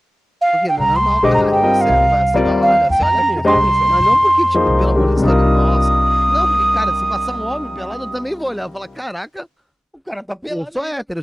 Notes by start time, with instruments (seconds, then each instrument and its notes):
0.41 flute F5
0.69 flute G5
0.78 upright bass C2, flute A#5
0.96 flute C6
1.22 upright bass B1, grand piano D3 G#3 G4 C5 D#5, flute D6
1.33 upright bass G1, flute A#5
1.52 flute G5
1.62 grand piano G3 C4 F4 A#4 D#5
1.81 flute F5
1.89 upright bass C2
2.34 grand piano G3 C4 F4 A#4 D5
2.45 upright bass D#2
2.62 flute F5
2.89 upright bass D#2, flute G5
3.00 upright bass F2, flute A#5
3.44 grand piano G#3 D4 G4 C5 D#5, flute C6
3.55 upright bass C2
3.99 upright bass C3
4.11 upright bass F2
4.54 grand piano F3 A#3 D#4 G#4 C5
4.67 upright bass C2
4.94 grand piano D#3 G#3 D4 G4 A#4
5.17 grand piano C3 G3
5.21 upright bass C2, grand piano D4 D#4, flute D#6
5.27 grand piano F4 A#4